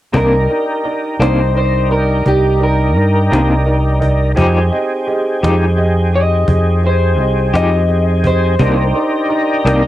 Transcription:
0.13 fingered electric bass C2, clean electric guitar C3 D#3 A#3 D4, tonewheel organ D4 D#4 G4 A#4, grand piano D#4 A#4 D5, cajon bass
0.17 clean electric guitar A#4
0.49 grand piano D#4 A#4 D5, cajon slap
0.84 grand piano D#4 A#4 D5, cajon slap
1.19 fingered electric bass C2, clean electric guitar C3 D#3 A#3 D4 C5, grand piano D#4 A#4 D5, cajon slap
1.54 grand piano D#4 A#4 D5, cajon slap
1.58 clean electric guitar C5
1.89 grand piano D#4 A#4 D5, clean electric guitar A#4, cajon slap
2.25 fingered electric bass C2, grand piano D#4 A#4 D5, clean electric guitar G4, cajon bass, cajon slap
2.59 grand piano D#4 A#4 D5, clean electric guitar A#4, cajon slap
2.95 fingered electric bass G2, grand piano D#4 A#4 D5, cajon slap
3.30 fingered electric bass C2, clean electric guitar C3 D#3 A#3 D4, grand piano D#4 A#4 D#5, cajon slap
3.66 grand piano D#4 A#4 D5, cajon slap
4.00 grand piano D#4 A#4 D5, cajon bass
4.35 fingered electric bass F2, clean electric guitar F3 G#3 D#4 G4, tonewheel organ C4 D#4 G4 G#4, grand piano G4 G#4 D#5, cajon bass
4.71 grand piano G4 G#4 D#5, cajon slap
5.07 grand piano G4 G#4 D#5, cajon slap
5.42 fingered electric bass F2, clean electric guitar F3 G#3 D#4 G4, grand piano G4 G#4 D#5, cajon slap
5.77 grand piano G4 G#4 D#5, cajon slap
6.13 grand piano G4 G#4 D#5, clean electric guitar D#5, cajon slap
6.47 fingered electric bass F2, grand piano G4 G#4 D#5, cajon bass
6.82 grand piano G4 G#4 D#5, cajon slap
6.87 clean electric guitar C5
7.18 fingered electric bass C2, grand piano G4 G#4 D#5, cajon slap
7.53 fingered electric bass F2, clean electric guitar F3 G#3 D#4 G4 D#5, grand piano G4 G#4 D#5, cajon slap
7.88 grand piano G4 G#4 D#5, cajon slap
8.23 grand piano G4 G#4 D#5, clean electric guitar C5, cajon bass
8.59 fingered electric bass C2, clean electric guitar C3 D#3 A#3 D4, tonewheel organ D4 D#4 G4 A#4, grand piano D#4 A#4 D5, cajon bass
8.95 grand piano D#4 A#4 D5, cajon slap
9.28 grand piano D#4 A#4 D5, cajon slap
9.64 fingered electric bass C2, clean electric guitar C3 D#3 A#3 D4, grand piano D#4 A#4 D5, cajon slap

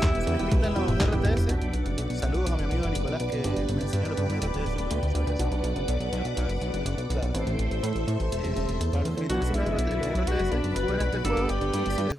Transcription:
Already playing: grand piano G3 B3 E4 G4, alto saxophone E4, string machine B4 E5 G5 E6
0.03 analog synth bass E2, kick, snare, clap, closed hi-hat
0.15 analog synth bass E1, closed hi-hat
0.27 analog synth bass E2, closed hi-hat
0.39 analog synth bass E1, grand piano G3 B3 E4 G4, closed hi-hat
0.51 analog synth bass B1, kick, closed hi-hat, high tom
0.64 analog synth bass E1, closed hi-hat, high tom
0.76 analog synth bass E1, grand piano G3 B3 E4 G4, closed hi-hat
0.88 analog synth bass E1, closed hi-hat, mid tom
1.00 analog synth bass E1, kick, snare, clap, closed hi-hat, mid tom
1.12 analog synth bass E1, grand piano G3 B3 E4 G4, kick, closed hi-hat, mid tom
1.25 analog synth bass B1, closed hi-hat, mid tom
1.37 analog synth bass E1, closed hi-hat, mid tom
1.49 analog synth bass B1, grand piano B2 F#3 B3 D4 F#4, string machine B4 D5 F#5 D6, closed hi-hat
1.61 analog synth bass B1, closed hi-hat
1.73 analog synth bass B1, closed hi-hat
1.86 analog synth bass F#1, closed hi-hat
1.98 analog synth bass B1, closed hi-hat
2.10 analog synth bass B1, closed hi-hat
2.22 analog synth bass B1, closed hi-hat
2.34 analog synth bass B1, closed hi-hat
2.47 analog synth bass B1, closed hi-hat
2.59 analog synth bass F#1, closed hi-hat
2.71 analog synth bass B1, closed hi-hat
2.83 analog synth bass F#1, closed hi-hat
2.95 analog synth bass F#1, closed hi-hat
3.08 analog synth bass B1, closed hi-hat
3.20 analog synth bass B1, closed hi-hat
3.32 analog synth bass B1, closed hi-hat
3.44 analog synth bass G1, grand piano G2 G3 B3 D4 G4, string machine G5, closed hi-hat
3.56 analog synth bass G1, closed hi-hat
3.69 analog synth bass G1, closed hi-hat
3.81 analog synth bass G1, closed hi-hat
3.93 analog synth bass G2, closed hi-hat
4.05 analog synth bass G1, closed hi-hat
4.17 analog synth bass G2, closed hi-hat
4.30 analog synth bass G1, closed hi-hat
4.42 analog synth bass D1, closed hi-hat
4.54 analog synth bass D1, closed hi-hat
4.66 analog synth bass D1, closed hi-hat
4.78 analog synth bass D1, closed hi-hat
4.91 analog synth bass D2, closed hi-hat
5.03 analog synth bass D2, closed hi-hat
5.15 analog synth bass D2, closed hi-hat
5.27 analog synth bass D2, closed hi-hat
5.39 analog synth bass B1, grand piano B2 F#3 B3 D4 F#4, string machine B4 F#5, closed hi-hat
5.51 analog synth bass B1, closed hi-hat
5.64 analog synth bass B1, closed hi-hat
5.76 analog synth bass F#1, closed hi-hat
5.88 analog synth bass B1, closed hi-hat
6.00 analog synth bass B1, closed hi-hat
6.12 analog synth bass B1, closed hi-hat
6.25 analog synth bass B1, closed hi-hat
6.37 analog synth bass B1, closed hi-hat
6.49 analog synth bass F#1, closed hi-hat
6.61 analog synth bass B1, closed hi-hat
6.73 analog synth bass F#1, closed hi-hat
6.85 analog synth bass F#1, closed hi-hat
6.98 analog synth bass B1, closed hi-hat
7.10 analog synth bass B1, closed hi-hat
7.22 analog synth bass B1, closed hi-hat
7.34 analog synth bass A1, grand piano A2 E3 A3 C4 E4, string machine A4 C5 E5 C6, closed hi-hat
7.46 analog synth bass A1, closed hi-hat
7.59 analog synth bass A1, closed hi-hat
7.71 analog synth bass A1, closed hi-hat
7.83 analog synth bass A2, closed hi-hat
7.95 analog synth bass A1, closed hi-hat
8.08 analog synth bass A2, closed hi-hat
8.20 analog synth bass A1, closed hi-hat
8.32 analog synth bass E1, closed hi-hat
8.44 analog synth bass E1, closed hi-hat
8.56 analog synth bass E1, closed hi-hat
8.68 analog synth bass E1, closed hi-hat
8.81 analog synth bass E2, closed hi-hat
8.93 analog synth bass E2, closed hi-hat
9.05 analog synth bass E2, closed hi-hat
9.17 analog synth bass E2, closed hi-hat
9.29 analog synth bass B1, grand piano B2 F#3 B3 D4 F#4, string machine F#4 B4 D5 B5, alto saxophone F#4, closed hi-hat
9.42 analog synth bass B1, closed hi-hat
9.54 analog synth bass B1, alto saxophone E4, closed hi-hat
9.66 analog synth bass F#1, closed hi-hat
9.78 analog synth bass B1, closed hi-hat
9.90 analog synth bass B1, closed hi-hat
10.03 analog synth bass B1, closed hi-hat
10.15 analog synth bass B1, closed hi-hat
10.27 analog synth bass B1, alto saxophone F#4, closed hi-hat
10.39 analog synth bass F#1, closed hi-hat
10.52 analog synth bass B1, alto saxophone D4, closed hi-hat
10.64 analog synth bass F#1, closed hi-hat
10.76 analog synth bass F#1, alto saxophone B4, closed hi-hat
10.88 analog synth bass B1, closed hi-hat
11.00 analog synth bass B1, closed hi-hat
11.12 analog synth bass B1, closed hi-hat
11.24 analog synth bass G1, grand piano G2 G3 B3 D4 G4, string machine G4, alto saxophone A4, closed hi-hat
11.37 analog synth bass G1, closed hi-hat
11.49 analog synth bass G1, alto saxophone G4, closed hi-hat
11.61 analog synth bass G1, closed hi-hat
11.73 analog synth bass G2, closed hi-hat
11.86 analog synth bass G1, closed hi-hat
11.98 analog synth bass G2, closed hi-hat

